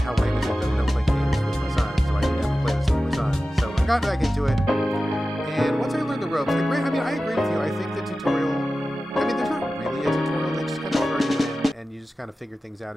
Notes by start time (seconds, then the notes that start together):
Already playing: A#1 C#4 G#4 C#5 E5 B5
0.17 G#1 G#2 F#3 A#3 C4 D#4 F#4 G#4 C5 D#5 F#5 G#5 C6, kick, closed hi-hat
0.42 F2 D#4 F#4 G#4 B4, cross-stick, closed hi-hat
0.50 C5
0.62 C2, closed hi-hat
0.88 cross-stick, closed hi-hat
1.07 C#2 C#3 D#3 F3 C#4 F4 G#4 C5 F5, kick, closed hi-hat
1.32 G#2, cross-stick, closed hi-hat
1.53 C2, closed hi-hat
1.78 kick, cross-stick, closed hi-hat
1.98 C#2, kick, closed hi-hat
2.22 D#2 D#3 F3 C4 C#4 F4 G#4 C5, cross-stick, closed hi-hat
2.42 C#2 D#5 G#5, closed hi-hat
2.68 C5 F5, cross-stick, closed hi-hat
2.88 D#2 D#3 C#4 D#4 G4 A#4 D#5 G5 A#5, kick, closed hi-hat
3.13 C#2, cross-stick, closed hi-hat
3.32 F2, closed hi-hat
3.58 F3 G3 C#4, kick, cross-stick, closed hi-hat
3.77 D#2, kick, closed hi-hat
4.02 C2 C#5 G5, cross-stick, closed hi-hat
4.22 G1 F5 A#5, snare
4.48 C#5 G5, mid tom
4.58 floor tom
4.67 G#2 D#3 G#3 C4 D#4 G4 G#4 C5 G5
4.93 F5 A#5
5.12 D#5 G#5
5.38 A#4 D#5
5.57 B2 A3 C#4 D#4 G#4 A4 B4
6.46 E3 B3 C#4 E4 G#4 B4 C#5
6.92 A#4 D#5
7.18 B4 E5
7.34 G#2 F#3 G#3 D#4 F#4 G#4 C5 D#5
8.25 C#3 F3 C#4 F4 G#4 C5 C#5
9.15 C#4 D#4 G#4 C5 C#5
9.20 F4
9.41 D#5 G#5
9.61 C5 F5
9.86 G4 C5
10.04 D#3 A#3 C#4 D#4 G4 A#4 C#5 G5
10.94 C#4 D#4 G4 A#4 C5, snare
11.02 C#5
11.20 snare
11.30 snare
11.39 snare
11.64 snare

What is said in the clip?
How lame is it that I don't play games with my son? So I should definitely play this with my son." So I got back into it, and once I learned the ropes, I. I mean, I agree with you. I think the tutorial. I mean, there's not really a tutorial. They just kind of throw you in, and you just kind of figure things out